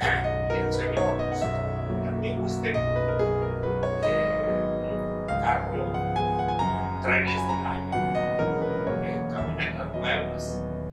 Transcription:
grand piano
0.01 B0 B1 F#5
0.24 D#5
0.50 F#3 B3 D#4 A#4
0.74 B4
0.86 D#5
0.97 F#3 B3 D#4 C#5
1.08 E5
1.19 D#5
1.32 F#5
1.41 B0 B1 E5
1.89 F#3 A#3 F#4
2.36 F#3 A#3 F#4
2.74 B0 B1 D#5
2.96 B4
3.08 A#4
3.19 F#3 B3 F#4 G#4
3.42 A#4
3.63 F#3 B3 F#4 B4
3.83 C#5
4.03 G#1 G#2 D#5
4.47 F#3 B3 G#4
4.89 F#3 B3 G#4
5.28 C#1 C#2 F5
5.73 F3 B3 G#4
5.94 F#5
6.16 F3 B3 G#4 G#5
6.39 F#5
6.48 G#5
6.59 F#1 F#2 A#5
7.06 F#3 C#4 F#4
7.28 B5
7.37 G#5
7.49 F#3 C#4 F#4 A#5
7.92 D#1 D#2 F#3 B3 F#4 F#5
8.15 D#5
8.39 E1 E2 G#3 C#4 E4 A#4
8.62 B4
8.87 E1 E2 F#3 A#3 F#4 C#5
9.38 D#1 D#2 E5
9.94 F#3 B3 F#4 D#5
10.49 F#3 B3 F#4

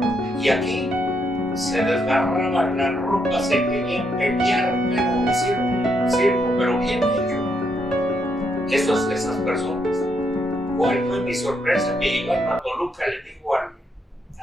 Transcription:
upright piano
0.02 A2 G#5
0.19 F#4
0.34 C#4
0.48 F#3
0.62 F#4
0.77 C#4
0.91 F#5
1.07 F#4
1.23 C#4
1.38 F#3
1.52 F#4
1.65 C#4
1.79 A2 E5
1.94 F#4
2.09 C#4
2.24 F#3
2.37 F#4
2.52 C#4
2.81 F#4
2.96 C#4
3.11 F#3
3.25 F#4 C#5
3.39 C#4
3.52 B2 D5
3.67 F#4
3.82 B3
3.98 F#3
4.12 F#4
4.28 B3
4.40 F#5
4.55 F#4
4.70 B3
4.84 F#3
4.98 F#4 G#5
5.13 B3
5.27 B2 F#5
5.41 F#4
5.57 B3
5.71 F#3
5.84 F#4 E5
6.01 B3
6.13 B4
6.28 F#4
6.43 B3
6.57 F#3
6.74 F#4
6.88 B3
7.02 A2 D5
7.17 F#4
7.31 C#4
7.46 F#3
7.62 F#4
7.78 C#4
7.91 C#5
8.09 F#4
8.23 C#4
8.41 F#3
8.57 F#4
8.73 C#4
8.88 A2 A4 F#5
8.93 C#6 F#6
9.06 F#4
9.23 C#4
9.38 F#3
9.55 F#4
9.69 C#4
9.85 A4
10.01 F#4
10.18 C#4
10.35 F#3
10.52 F#4
10.69 C#4
10.84 B2 B4
11.75 F#3 D4 F#4 D5
12.34 E5

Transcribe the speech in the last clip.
Y aquí se desgarra se querían pelear. Bueno, hicieron un circo, pero bien hecho. Esos, esas personas. ¿Cuál fue mi sorpresa? Que llegando a Toluca le digo al,